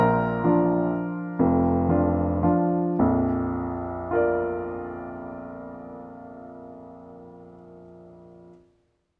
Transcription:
Already playing: A#1 A#2 A#4 A#5
0.44 F3 D4 F4
1.39 F1 F2
1.89 F3 D4 F4
2.43 F3 D4 F4
2.99 A#1 F2
4.11 F4 A#4
4.15 D5

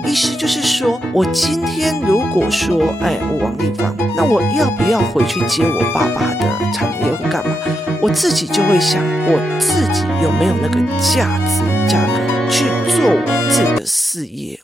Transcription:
0.03 B2 D#4 A4 F#5
0.14 E5
0.23 B2 D#4 A4
0.34 D#5
0.43 B2 D#4 A4 F#5
0.62 B2 D#4 A4
0.82 B2 D#4 A4
1.02 B2 D#4 A4
1.22 E2 E4 G#4 B4
1.42 E2 E4 G#4 E5
1.61 E2 E4 G#4 G#5
1.73 A5
1.81 E2 E4 G#4
1.92 G#5
2.01 E2 E4 G#4 G#5
2.20 E2 E4 G#4
2.40 C#2 E4 G#4 F#5
2.51 E5
2.60 C#2 E4 G#4
2.70 D#5
2.80 C#2 E4 G#4 E5
3.00 C#2 E4 G#4
3.20 C#2 E4 G#4
3.40 C#2 E4 G#4
3.58 G#2 F4 B4
3.78 G#2 F4 B4 F5
3.98 G#2 F4 B4 G#5
4.09 A#5
4.19 G#2 F4 B4
4.30 G#5
4.38 G#2 F4 B4 G#5
4.58 G#2 F4 B4
4.78 A#2 F4 G#4 F5
4.99 A#2 F4 G#4 A#5
5.19 A#2 F4 G#4 D6
5.30 D#6
5.40 A#2 F4 G#4
5.50 D6
5.60 A#2 F4 G#4 D6
5.79 A#2 F4 G#4
5.99 B2 D#4 F#4 D#5
6.19 B2 D#4 F#4 F#5
6.39 G#2 F4 A#5
6.50 B5
6.60 G#2 F4
6.71 A#5
6.80 A#2 D4 F4 G#5
6.92 F#5
7.01 A#2 D4 F4
7.12 F5
7.22 D#3 D#4 F#4 D#5
7.44 D#3 D#4 F#4
7.65 D#3 D#4 F#4
7.87 D#3 D#4 F#4
8.08 D#3 D#4 F#4
8.29 D#3 D#4 F#4
8.49 D#3 D#4 F#4 G#5
8.69 F#4
8.89 D#4 F#4 F#5
8.99 F5
9.19 F#5
9.28 G#4 D#5
9.49 F5
9.68 F#2 D#4 F#4 F#5
9.89 G#5
10.09 C#4 F4 A#5
10.29 D#4
10.49 A#3 D#4
10.69 B3
10.88 F#2 C#4 A#5
11.08 D#4
11.29 G#5
11.39 F#5
11.60 A#5
11.68 G#2 C#4 F#4 F#5
11.88 G#5
12.07 A#2 C#4 A#5
12.28 B5
12.48 C#6
12.86 F4 F#4
13.07 D#4
13.26 A#2 C#4 F4 F5
13.46 C#4
13.65 D#4 F#4 D#5

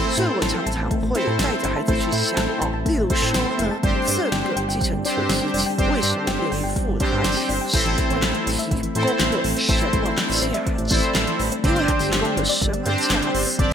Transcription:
Already playing: A3 C4 E4 A4 C5
0.05 A3
0.17 A2 E4, closed hi-hat
0.42 A1 A5, snare, closed hi-hat
0.54 A4
0.66 A1 A5, closed hi-hat
0.79 A1 A5
0.91 A3, kick, closed hi-hat
1.03 A1 A3
1.15 C4 E4 A4 C5, closed hi-hat
1.27 A2 A4
1.39 A1, snare, closed hi-hat
1.52 A4
1.64 G1 E4, closed hi-hat
1.76 A5
1.88 A1 A3 C4 E4 A4 C5, kick, closed hi-hat
2.01 A3
2.12 A2 E4, closed hi-hat
2.37 A1 A5, snare, closed hi-hat
2.49 A4
2.61 A1 A5, closed hi-hat
2.74 A1 A5
2.86 A3, kick, closed hi-hat
2.98 A1 A3
3.10 C4 E4 A4 C5, kick, closed hi-hat
3.22 A2 A4
3.34 A1, snare, closed hi-hat
3.47 A4
3.59 F1 E4, closed hi-hat
3.71 A5
3.83 G1 G3 C4 D4 G4 C5, kick, closed hi-hat
3.96 G3
4.08 G2 D4, closed hi-hat
4.32 G1 G5, snare, closed hi-hat
4.44 G4
4.56 G1 G5, closed hi-hat
4.69 G1 G5
4.81 G3, kick, closed hi-hat
4.93 G1 G3
5.05 C4 D4 G4 C5, closed hi-hat
5.17 G2 G4
5.29 G1, snare, closed hi-hat
5.42 G4
5.54 F1 D4, open hi-hat
5.66 G5
5.78 G1 G3 C4 D4 G4 C5, kick, closed hi-hat
5.91 G3
6.03 G2 D4, closed hi-hat
6.27 G1 G5, snare, closed hi-hat
6.39 G4
6.52 G1 G5, open hi-hat
6.64 G1 G5
6.76 G3, kick, closed hi-hat
6.88 G1 G3
7.00 C4 D4 G4 C5, kick, closed hi-hat
7.13 G2 G4
7.24 G1, snare, closed hi-hat
7.37 G4
7.49 G1 D4, open hi-hat
7.61 G5
7.73 A1 E3 A3 C4 E4 A4 C5, kick, closed hi-hat, crash
7.86 A1 E3, closed hi-hat
7.98 E3, kick, closed hi-hat
8.10 A1 E3, closed hi-hat
8.22 A1 E3, snare, clap, closed hi-hat
8.34 E3, closed hi-hat
8.47 A1 C4, closed hi-hat
8.59 E5, closed hi-hat
8.71 A1 E3, kick, closed hi-hat
8.83 E3, closed hi-hat
8.95 A2 E3 C4 E4 A4 C5, closed hi-hat
9.07 closed hi-hat
9.20 A1 E3, snare, clap, closed hi-hat
9.32 E3, closed hi-hat
9.44 A1 E3, open hi-hat
9.57 C4, closed hi-hat
9.69 A1 E3 C4 D4 E4 A4 C5, kick, closed hi-hat
9.81 E3, closed hi-hat
9.93 A1 E3, kick, closed hi-hat
10.06 E3, closed hi-hat
10.17 E3, snare, clap, closed hi-hat
10.30 A1 E3, closed hi-hat
10.42 A1 C4, closed hi-hat
10.54 E5, closed hi-hat
10.66 E3, kick, closed hi-hat
10.78 A1 E3, closed hi-hat
10.90 A1 E3 C4 E4 A4 C5, kick, closed hi-hat
11.03 closed hi-hat
11.15 A1 E3, snare, clap, closed hi-hat
11.27 E3, closed hi-hat
11.39 A1 E3, open hi-hat
11.52 C4, closed hi-hat
11.64 G1 D3 G3 C4 D4 G4 C5, kick, closed hi-hat
11.76 G1 D3, closed hi-hat
11.88 D3, kick, closed hi-hat
12.00 G1 D3, closed hi-hat
12.13 G1 D3, snare, clap, closed hi-hat
12.25 D3, closed hi-hat
12.37 G1 C4, closed hi-hat
12.49 D5, closed hi-hat
12.61 G1 D3, kick, closed hi-hat
12.73 D3, closed hi-hat
12.86 G2 D3 C4 D4 G4 C5, closed hi-hat
12.98 closed hi-hat
13.10 G1 D3, snare, clap, closed hi-hat
13.22 D3, closed hi-hat
13.35 G1 D3, open hi-hat
13.47 C4, closed hi-hat
13.59 G1 D3 C4 D4 G4 D5, kick, closed hi-hat

